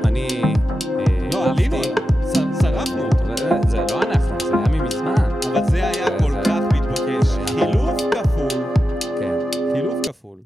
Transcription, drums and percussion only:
0.04 kick
0.29 closed hi-hat
0.55 kick
0.81 closed hi-hat
1.06 kick
1.32 closed hi-hat
1.58 kick
1.83 closed hi-hat
1.97 cross-stick
2.09 kick
2.35 closed hi-hat
2.60 kick
2.86 closed hi-hat
3.12 kick
3.37 closed hi-hat
3.63 kick
3.89 closed hi-hat
4.02 cross-stick
4.14 kick
4.40 closed hi-hat
4.65 kick
4.91 closed hi-hat
5.17 kick
5.42 closed hi-hat
5.68 kick
5.94 closed hi-hat
6.07 cross-stick
6.19 kick
6.45 closed hi-hat
6.71 kick
6.96 closed hi-hat
7.22 kick
7.47 closed hi-hat
7.73 kick
7.99 closed hi-hat
8.12 cross-stick
8.24 kick
8.50 closed hi-hat
8.76 kick
9.01 closed hi-hat
9.53 closed hi-hat
10.04 closed hi-hat

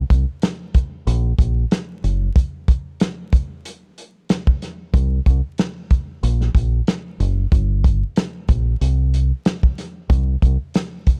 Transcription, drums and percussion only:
0.10 kick, closed hi-hat
0.42 snare, closed hi-hat
0.74 kick, closed hi-hat
1.07 closed hi-hat
1.39 kick, closed hi-hat
1.71 snare, closed hi-hat
2.04 closed hi-hat
2.36 kick, closed hi-hat
2.68 kick, closed hi-hat
3.00 snare, closed hi-hat
3.32 kick, closed hi-hat
3.65 closed hi-hat
3.98 closed hi-hat
4.29 snare, closed hi-hat
4.47 kick
4.62 snare, closed hi-hat
4.94 kick, closed hi-hat
5.26 kick, closed hi-hat
5.58 snare, closed hi-hat
5.91 kick, closed hi-hat
6.23 closed hi-hat
6.41 snare
6.55 kick, closed hi-hat
6.87 snare, closed hi-hat
7.20 closed hi-hat
7.52 kick, closed hi-hat
7.84 kick, closed hi-hat
8.16 snare, closed hi-hat
8.49 kick, closed hi-hat
8.81 closed hi-hat
9.14 closed hi-hat
9.45 snare, closed hi-hat
9.63 kick
9.78 snare, closed hi-hat
10.10 kick, closed hi-hat
10.42 kick, closed hi-hat
10.74 snare, closed hi-hat
11.07 kick, closed hi-hat

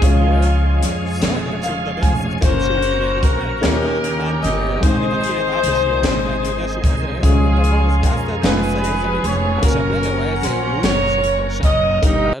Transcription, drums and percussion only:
0.02 kick, closed hi-hat
0.42 closed hi-hat
0.82 snare, closed hi-hat
1.22 snare, closed hi-hat
1.63 closed hi-hat
2.03 kick, closed hi-hat
2.42 kick, closed hi-hat
2.82 closed hi-hat
3.23 kick, closed hi-hat
3.63 snare, closed hi-hat
4.04 closed hi-hat
4.44 closed hi-hat
4.83 kick, closed hi-hat
5.24 closed hi-hat
5.64 closed hi-hat
6.03 snare, closed hi-hat
6.45 closed hi-hat
6.84 kick, closed hi-hat
7.23 kick, closed hi-hat
7.64 closed hi-hat
8.03 kick, closed hi-hat
8.43 snare, closed hi-hat
8.84 closed hi-hat
9.24 closed hi-hat
9.63 kick, closed hi-hat
10.03 closed hi-hat
10.43 snare, closed hi-hat
10.83 snare, closed hi-hat
11.24 closed hi-hat
11.63 kick, closed hi-hat
12.03 kick, closed hi-hat

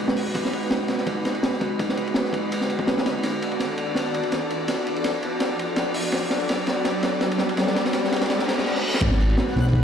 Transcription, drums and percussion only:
0.08 snare
0.17 open hi-hat
0.35 kick, ride
0.45 snare
0.53 ride
0.63 ride
0.70 snare, ride
0.80 snare
0.88 snare, ride
0.98 snare
1.06 kick, ride
1.25 snare, ride
1.35 ride
1.43 snare, ride
1.53 snare
1.61 kick, ride
1.79 kick, ride
1.89 snare
1.97 ride
2.07 ride
2.14 snare, ride
2.25 snare
2.33 kick, ride
2.52 ride
2.61 snare
2.70 ride
2.79 kick
2.87 snare, ride
2.98 snare
3.06 snare, ride
3.23 snare, ride
3.42 ride
3.52 ride
3.59 snare, ride
3.78 ride
3.95 snare, ride
4.14 ride
4.23 ride
4.32 snare, ride
4.50 ride
4.68 snare, ride
4.87 ride
4.96 ride
5.04 snare, ride
5.23 ride
5.40 snare, ride
5.59 ride
5.76 snare, ride
5.94 open hi-hat
6.12 snare, ride
6.30 snare, ride
6.40 ride
6.49 snare, ride
6.67 snare, ride
6.85 snare, ride
7.03 snare, ride
7.21 snare, ride
7.31 ride
7.38 snare
7.49 ride
7.57 snare, ride
7.67 snare
7.75 snare, ride
7.85 snare, ride
7.93 snare, ride
8.04 snare
8.12 snare, ride
8.16 ride
8.21 snare, ride
8.26 snare, ride
8.30 ride
8.39 snare
8.48 snare, ride
8.58 snare
8.66 snare
8.75 snare
8.94 snare
9.02 kick, crash, ride
9.12 snare
9.21 ride
9.30 ride
9.38 snare, ride
9.48 snare
9.57 snare, ride
9.67 snare
9.73 kick, ride

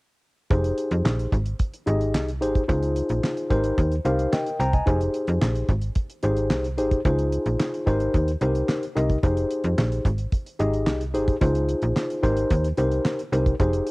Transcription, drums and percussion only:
0.51 kick, closed hi-hat
0.64 closed hi-hat
0.78 closed hi-hat
0.91 closed hi-hat
1.06 snare, clap
1.19 closed hi-hat
1.32 kick, closed hi-hat
1.46 closed hi-hat
1.59 kick, closed hi-hat
1.74 closed hi-hat
1.87 closed hi-hat
2.01 closed hi-hat
2.15 snare, clap
2.28 closed hi-hat
2.42 closed hi-hat
2.55 kick, closed hi-hat
2.69 kick, closed hi-hat
2.83 closed hi-hat
2.96 closed hi-hat
3.09 closed hi-hat
3.24 snare, clap
3.37 closed hi-hat
3.50 kick, closed hi-hat
3.64 closed hi-hat
3.78 kick, closed hi-hat
3.92 closed hi-hat
4.05 closed hi-hat
4.19 closed hi-hat
4.33 snare, clap
4.46 closed hi-hat
4.60 closed hi-hat
4.73 kick, closed hi-hat
4.87 kick, closed hi-hat
5.01 closed hi-hat
5.14 closed hi-hat
5.27 closed hi-hat
5.42 snare, clap
5.55 closed hi-hat
5.69 kick, closed hi-hat
5.81 closed hi-hat
5.95 kick, closed hi-hat
6.10 closed hi-hat
6.23 closed hi-hat
6.37 closed hi-hat
6.50 snare, clap
6.64 closed hi-hat
6.78 closed hi-hat
6.91 kick, closed hi-hat
7.05 kick, closed hi-hat
7.19 closed hi-hat
7.32 closed hi-hat
7.46 closed hi-hat
7.60 snare, clap
7.74 closed hi-hat
7.87 kick, closed hi-hat
8.00 closed hi-hat
8.14 kick, closed hi-hat
8.28 closed hi-hat
8.41 closed hi-hat
8.55 closed hi-hat
8.69 snare, clap
8.83 closed hi-hat
8.97 closed hi-hat
9.10 kick, closed hi-hat
9.23 kick, closed hi-hat
9.37 closed hi-hat
9.51 closed hi-hat
9.64 closed hi-hat
9.78 snare, clap
9.92 closed hi-hat
10.05 kick, closed hi-hat
10.18 closed hi-hat
10.32 kick, closed hi-hat
10.46 closed hi-hat
10.60 closed hi-hat
10.73 closed hi-hat
10.87 snare, clap
11.01 closed hi-hat
11.15 closed hi-hat
11.28 kick, closed hi-hat
11.41 kick, closed hi-hat
11.55 closed hi-hat
11.69 closed hi-hat
11.82 closed hi-hat
11.96 snare, clap
12.10 closed hi-hat
12.23 kick, closed hi-hat
12.37 closed hi-hat
12.50 kick, closed hi-hat
12.64 closed hi-hat
12.77 closed hi-hat
12.91 closed hi-hat
13.05 snare, clap
13.19 closed hi-hat
13.33 closed hi-hat
13.46 kick, closed hi-hat
13.60 kick, closed hi-hat
13.73 closed hi-hat
13.87 closed hi-hat

